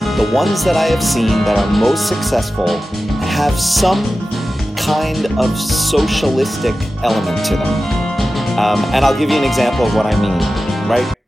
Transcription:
0.05 C#2 G#3 G#4, shekere
0.17 G#2, kick, closed hi-hat, high conga, shekere
0.34 C#4 F4, shekere
0.45 D#3 G#3 C#4 F4, snare, closed hi-hat, shekere
0.59 A#1 F3, snare, closed hi-hat, low conga, shekere
0.64 F4
0.73 closed hi-hat, high conga, shekere
0.88 C#2 C#3 C#4 F4, snare, shekere
1.00 A#1 D#3 C#4 F4, snare, closed hi-hat, high conga, low conga, shekere
1.16 C#3 C#4, shekere
1.27 G#1 D#3 F#3 G#3 C4 D#4 F#4, kick, closed hi-hat, shekere
1.43 G#3 C4 F#4, snare, shekere
1.55 C2 D#3 G#3 C4 F#4 G#4, kick, snare, closed hi-hat, high conga, shekere
1.70 D#3, kick, snare, shekere
1.83 G#2, closed hi-hat, high conga, shekere
1.99 G#3 C4 F#4, snare, high conga, shekere
2.10 G#2 D#3 G#3 C4 F#4, snare, open hi-hat, high conga, low conga, shekere
2.26 G#1, kick, shekere
2.39 G#1, kick, closed hi-hat, high conga, shekere
2.54 G#3 C4 F#4, shekere
2.66 D#3 G#3 C4 F#4, snare, closed hi-hat, shekere
2.82 closed hi-hat, shekere
2.92 G#2, closed hi-hat, high conga, shekere
3.09 C#3 G#3 C4 F#4, kick, snare, high conga, shekere
3.21 F2 D#3 G#3 C4 F#4, open hi-hat, high conga, low conga, shekere
3.37 shekere
3.48 A#1 F3 G#3 F4, muted clean electric guitar stroke, kick, closed hi-hat, high conga, shekere
3.64 C#4 F4, muted fingered electric bass stroke, shekere
3.76 A#1 G#3 C#4 F4, kick, snare, closed hi-hat, high conga, shekere
3.91 C#3, snare, shekere
4.03 A#2 F3, closed hi-hat, high conga, shekere
4.19 C#4 F4, high conga, shekere
4.31 A#2 G#3 C#4 F4, snare, open hi-hat, low conga, shekere
4.47 C#2, shekere
4.59 G#2, kick, closed hi-hat, high conga, shekere
4.75 C#4 F4, shekere
4.86 D#3 G#3 C#4 F4, snare, closed hi-hat, shekere
5.01 A#1, closed hi-hat, shekere
5.14 snare, closed hi-hat, high conga, shekere
5.30 C#2 C#3 C#4 F4, high conga, shekere
5.41 A#1 D#3 G#3 C#4 F4, closed hi-hat, high conga, low conga, shekere
5.57 shekere
5.69 G#1 D#3 G#3 C4 F#4, kick, closed hi-hat, high conga, shekere
5.86 G#3 C4 F#4, shekere
5.97 C2 G#3 C4 F#4, kick, snare, closed hi-hat, high conga, shekere
6.11 D#3, kick, snare, shekere
6.24 G#2 F3, closed hi-hat, high conga, shekere
6.40 G#3 C4 F#4, snare, high conga, shekere
6.52 G#2 D#3 G#3 C4 F#4, open hi-hat, high conga, low conga, shekere
6.67 G#1, kick, shekere
6.80 G#1, kick, closed hi-hat, high conga, shekere
6.97 G#3 C4 F#4, shekere
7.08 C3 D#3 G#3 C4 F#4, muted clean electric guitar stroke, snare, closed hi-hat, shekere
7.13 C3
7.23 D#3 D#4, closed hi-hat, low conga, shekere
7.36 G#2, snare, closed hi-hat, high conga, shekere
7.51 C#3 G#3 C4, kick, high conga, shekere
7.63 F#1 D#3 G#3 C4 F#4, open hi-hat, high conga, low conga, shekere
7.80 F3 F4, shekere
7.91 A#1 F3 G#3 C#4 F4, kick, closed hi-hat, high conga, shekere
8.08 C#4 F4, shekere
8.18 A#1 G#3 C#4 F4, kick, snare, closed hi-hat, high conga, shekere
8.33 C#3 F3 F4, snare, shekere
8.46 A#2 F3, closed hi-hat, high conga, shekere
8.62 C#4 F4, high conga, shekere
8.73 A#2 G#3 C#4 F4, snare, open hi-hat, high conga, low conga, shekere
8.89 C#2, shekere
9.02 G#2 G#3 G#4, kick, closed hi-hat, high conga, shekere
9.06 G#3
9.17 C#4 F4, shekere
9.29 D#3 F3 G#3 C#4 F4, snare, closed hi-hat, shekere
9.33 F3
9.44 A#1, snare, closed hi-hat, shekere
9.56 closed hi-hat, high conga, shekere
9.71 C#2 C#3 C#4 F4, snare, high conga, shekere
9.84 A#1 A#2 D#3 A#3 C#4 F4, closed hi-hat, high conga, low conga, shekere
10.01 C3 C4, shekere
10.11 G#1 D#3 F#3 G#3 C4 F#4, kick, closed hi-hat, high conga, shekere
10.28 G#3 C4 F#4, shekere
10.40 C2 D#3 G#3 C4 F#4, kick, snare, closed hi-hat, high conga, shekere
10.55 D#3, kick, snare, shekere
10.68 G#2 F3, snare, closed hi-hat, shekere
10.83 G#3 C4 F#4, high conga, shekere
10.95 G#2 D#3 G#3 C4 F#4, open hi-hat, low conga, shekere
11.10 G#1, kick

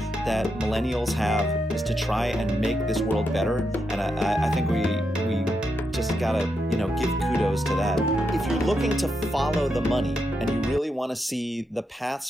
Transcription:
Already playing: G#1 D#4
0.00 D#5 A#5
0.14 D#3 D#4 G#5, high bongo, high conga, high timbale
0.29 F#3 F#4 F#5, high bongo, high conga
0.45 G#3 G#4, high bongo, high conga, high timbale, low timbale
0.60 C#2, high bongo, high conga, high timbale
0.76 F4 F5, high bongo, high conga
0.91 C#2 B3 B4, high conga, high timbale
1.07 D#2, high bongo, low bongo, high conga, high timbale, low timbale
1.23 G3 G4 F5, high bongo, high conga
1.39 D#5, high bongo, high conga, high timbale
1.54 D#4 D#5, high bongo, high conga
1.70 A#3 A#4 D5, high bongo, high conga, high timbale, low timbale
1.86 A#1 D#4 D#5, high bongo
2.02 C5, high bongo, high conga, high timbale
2.18 G3 G4, high conga
2.33 A#1 D5, high bongo, low bongo, high conga, high timbale, low timbale
2.48 C#4 C#5, high bongo, high conga, high timbale
2.64 C#3 C#4 D#5, high bongo, high conga, high timbale
2.80 F3 F4, high bongo, high conga
2.96 G#3 G#4 C#5, high bongo, high conga, high timbale
3.11 D#2 F5, high bongo, high conga, low timbale
3.26 C#4 C#5 D#5, high bongo, high conga, low timbale
3.42 A#1 A#3 A#4, low bongo, high conga
3.59 G#1, low bongo, high conga
3.74 D#3 D#4, low bongo, low timbale
3.90 C5, high bongo, high conga, high timbale
4.06 D#3 D#4 G4, high bongo, high conga
4.21 G#5, high bongo, high conga, high timbale
4.37 D#2 D#3 D#4 G4, high bongo, high conga
4.53 G5, high bongo, high conga, low conga, high timbale
4.68 C3 C4 C5 F5, high bongo, high conga, low conga
4.84 F#2 C3 C4 C5 D#5, high bongo, low bongo, high conga, high timbale
5.00 C#5, high conga
5.15 A2 A3 A4, high bongo, high conga, high timbale
5.31 C#3 C#4 E4, high bongo, high conga
5.46 A2 A3 A4, high bongo, high conga, high timbale
5.62 B1 D#3 D#4 F#4, high conga, high timbale
5.79 high bongo, high conga
5.94 C#2 A2 A3 A4, high bongo, high conga, high timbale
6.09 E2 D#3 D#4 F#4, high bongo, low bongo, high conga, high timbale, low timbale
6.25 B2 B3 B4, high bongo, high conga
6.40 high bongo, high conga, high timbale
6.56 E3 E4 G#4 E5, high bongo, high conga
6.72 high bongo, high conga, high timbale
6.87 B1 E3 E4 G#4 G#5, high bongo, high conga
7.03 B5, high bongo, high conga, low conga, high timbale
7.19 B2 B3 B4 G#5, high bongo, high conga, low conga
7.35 D2 B2 B3 B4, high bongo, low bongo, high conga, high timbale, low timbale
7.51 A#5, high conga
7.66 C3 C4 C5 C6, high bongo, high conga, high timbale
7.82 F#3 F#4 A4 B5, high bongo, high conga
7.97 C3 C4 C5 A5, high bongo, high conga, high timbale
8.08 high timbale
8.12 A1 F#3 F#4 A4 G#5, high conga
8.18 low timbale
8.29 high bongo, high conga, low timbale
8.40 low timbale
8.44 B1 C3 C4 C5 F#5, high bongo, high conga
8.50 low timbale
8.60 C#2 F#3 F#4 A4, high bongo, low bongo, high conga, low timbale
8.71 low timbale
8.76 C#3 C#4 C#5, high bongo, high conga
8.81 low timbale
8.91 high bongo, high conga, high timbale
9.07 F3 F4 G#4, high bongo, high conga
9.22 high bongo, high conga, high timbale
9.37 G#1 F3 F4 G#4, high bongo, high conga
9.53 high bongo, high conga, low conga, high timbale
9.69 C#3 C#4 C#5, high bongo, high conga
9.84 G1 C#3 C#4 C#5, high bongo, low bongo, high conga, high timbale
10.00 high conga
10.16 C#3 C#4 C#5, high bongo, high conga, high timbale
10.32 F3 F4 G4, high bongo, high conga
10.47 C#3 C#4 C#5, high bongo, high conga, high timbale
10.63 F#1 E3 E4 F#4, high conga, high timbale

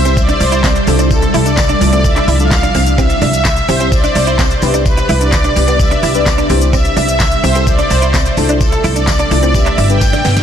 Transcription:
Already playing: C2 G3 G4 E5
0.05 G3 C4 E4 G4 C5, closed hi-hat, tambourine, shaker
0.17 D5, kick, tambourine, shaker
0.29 D4, closed hi-hat, shaker
0.40 C2 C5, muted clean electric guitar stroke, open hi-hat, tambourine, shaker
0.52 E4, closed hi-hat, shaker
0.64 C4, kick, snare, clap, tambourine, shaker
0.76 closed hi-hat, shaker
0.87 C2 C3 F3 A3 D4 E4 F4 A4, muted clean electric guitar stroke, open hi-hat, tambourine, shaker
0.99 D4, closed hi-hat, tambourine, shaker
1.11 A4, kick, tambourine, shaker
1.22 muted clean electric guitar stroke, closed hi-hat, shaker
1.34 C2 E4, open hi-hat, tambourine, shaker
1.46 D4 D5, closed hi-hat, tambourine, shaker
1.57 D5, kick, snare, clap, tambourine, shaker
1.69 D4, closed hi-hat, shaker
1.81 C2 A3 D4 E4 F4 A4, muted clean electric guitar stroke, open hi-hat, tambourine, shaker
1.93 A3 C4 D4 E4 F4 A4 D5, closed hi-hat, shaker
2.04 E5, muted clean electric guitar stroke, kick, tambourine, shaker
2.16 D4, clap, closed hi-hat, shaker
2.28 C2 E4, open hi-hat, tambourine, shaker
2.39 A3 D4 E4 F4 A4 F5, closed hi-hat, shaker
2.51 muted clean electric guitar stroke, kick, snare, clap, tambourine, shaker
2.63 D4, closed hi-hat, shaker
2.75 C2 C4, open hi-hat, tambourine, shaker
2.86 closed hi-hat, shaker
2.98 G3 C4 E4 G4 C5 E5, kick, tambourine, shaker
3.10 muted clean electric guitar stroke, closed hi-hat, shaker
3.22 C2 D4, open hi-hat, tambourine, shaker
3.33 E5, closed hi-hat, tambourine, shaker
3.45 muted clean electric guitar stroke, kick, snare, clap, tambourine, shaker
3.57 closed hi-hat, shaker
3.68 C2 G3 C4 E4 G4 C5, open hi-hat, tambourine, shaker
3.80 G3 C4 E4 G4 C5, closed hi-hat, shaker
3.92 D5, kick, tambourine, shaker
4.04 D4, closed hi-hat, tambourine, shaker
4.15 C2 C5, muted clean electric guitar stroke, open hi-hat, tambourine, shaker
4.27 E4, closed hi-hat, shaker
4.39 C4, kick, snare, clap, tambourine, shaker
4.51 closed hi-hat, shaker
4.62 C2 C3 G3 B3 D4 G4 B4, muted clean electric guitar stroke, open hi-hat, tambourine, shaker
4.74 D4, closed hi-hat, tambourine, shaker
4.86 B4, kick, tambourine, shaker
4.97 muted clean electric guitar stroke, closed hi-hat, shaker
5.09 C2 E4, open hi-hat, tambourine, shaker
5.21 D4 D5, closed hi-hat, shaker
5.32 D5, kick, snare, clap, tambourine, shaker
5.44 D4, closed hi-hat, shaker
5.56 C2 G3 B3 D4 G4 B4, muted clean electric guitar stroke, open hi-hat, tambourine, shaker
5.68 G3 B3 D4 G4 B4 D5, closed hi-hat, tambourine, shaker
5.80 E5, muted clean electric guitar stroke, kick, tambourine, shaker
5.91 D4, closed hi-hat, shaker
6.03 C2 E4, open hi-hat, tambourine, shaker
6.14 G3 B3 D4 G4 B4 D5, closed hi-hat, shaker
6.26 muted clean electric guitar stroke, kick, snare, clap, tambourine, shaker
6.38 D4, closed hi-hat, shaker
6.50 C2 G3 C4 E4 G4 C5 E5, open hi-hat, tambourine, shaker
6.61 closed hi-hat, tambourine, shaker
6.73 C4 E5, kick, tambourine, shaker
6.85 muted clean electric guitar stroke, closed hi-hat, shaker
6.97 C2 D4, open hi-hat, tambourine, shaker
7.08 E5, closed hi-hat, tambourine, shaker
7.20 muted clean electric guitar stroke, kick, snare, clap, tambourine, shaker
7.32 closed hi-hat, shaker
7.43 C2 G3 C4 E4 G4 C5, open hi-hat, tambourine, shaker
7.55 G3 C4 E4 G4 A4, closed hi-hat, tambourine, shaker
7.67 D5, kick, tambourine, shaker
7.79 D4, closed hi-hat, shaker
7.90 C2 C5, muted clean electric guitar stroke, open hi-hat, tambourine, shaker
8.02 E4, closed hi-hat, shaker
8.14 C4, kick, snare, clap, tambourine, shaker
8.26 closed hi-hat, shaker
8.37 C2 C3 F3 A3 D4 E4 F4 A4, muted clean electric guitar stroke, open hi-hat, tambourine, shaker
8.49 D4, closed hi-hat, shaker
8.61 A4, kick, tambourine, shaker
8.72 muted clean electric guitar stroke, closed hi-hat, shaker
8.84 C2 E4, open hi-hat, tambourine, shaker
8.96 D4 D5, closed hi-hat, tambourine, shaker
9.07 D5, kick, snare, clap, tambourine, shaker
9.19 D4, closed hi-hat, shaker
9.31 C2 A3 D4 E4 F4 A4, muted clean electric guitar stroke, open hi-hat, tambourine, shaker
9.43 A3 C4 D4 E4 F4 A4 D5, closed hi-hat, shaker
9.54 G3 B3 D4 G4 B4 E5, muted clean electric guitar stroke, kick, tambourine, shaker
9.66 D4, clap, closed hi-hat, shaker
9.78 G1 E4, open hi-hat, tambourine, shaker
9.90 G3 B3 D4 G4 B4 G5, closed hi-hat, shaker
10.01 muted clean electric guitar stroke, kick, snare, tambourine, shaker
10.13 D4, snare, closed hi-hat, shaker
10.25 G1 B3, snare, open hi-hat, tambourine, shaker
10.37 snare, closed hi-hat, tambourine, shaker

